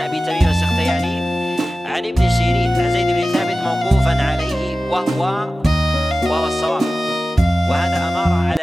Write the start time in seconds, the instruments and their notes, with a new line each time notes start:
Already playing: steel-string acoustic guitar C#3 A#3 D#4 F#4
0.01 violin F#5
0.11 steel-string acoustic guitar D#3
0.30 violin G#5
0.40 steel-string acoustic guitar F2, fingered electric bass F2, violin A5, kick, closed hi-hat
0.70 steel-string acoustic guitar A#3
0.85 steel-string acoustic guitar C4, violin F5
0.99 steel-string acoustic guitar F3 F4, closed hi-hat
1.04 violin A5
1.58 steel-string acoustic guitar F3, snare, closed hi-hat
1.88 steel-string acoustic guitar A4
2.16 fingered electric bass A#1, steel-string acoustic guitar A#2, violin F5, kick, closed hi-hat
2.47 steel-string acoustic guitar C4
2.65 violin F#5
2.75 steel-string acoustic guitar F3 F4, closed hi-hat
2.80 violin F5
3.23 violin D#5
3.33 steel-string acoustic guitar G#2, snare, closed hi-hat
3.38 violin F5
3.53 violin F#5
3.63 steel-string acoustic guitar A#2
3.82 violin F5
3.90 fingered electric bass C2, steel-string acoustic guitar C3, kick, closed hi-hat
3.96 violin F5
4.21 steel-string acoustic guitar D#4
4.39 violin D#5
4.49 steel-string acoustic guitar G3 G4, closed hi-hat
4.54 violin C5
5.06 steel-string acoustic guitar C3, snare, closed hi-hat
5.37 steel-string acoustic guitar C#3
5.65 fingered electric bass D#2, steel-string acoustic guitar D#3, violin D#5, kick, closed hi-hat
5.94 steel-string acoustic guitar C#4
6.11 violin F5
6.22 steel-string acoustic guitar A#3 F#4, violin D#5, closed hi-hat
6.68 violin C#5
6.79 steel-string acoustic guitar A#3, violin D#5, snare, closed hi-hat
7.08 steel-string acoustic guitar A#4
7.38 steel-string acoustic guitar F2, fingered electric bass F2, violin F5, kick, closed hi-hat
7.68 steel-string acoustic guitar C4
7.95 steel-string acoustic guitar F3 F4, closed hi-hat
8.25 fingered electric bass F2
8.54 steel-string acoustic guitar F3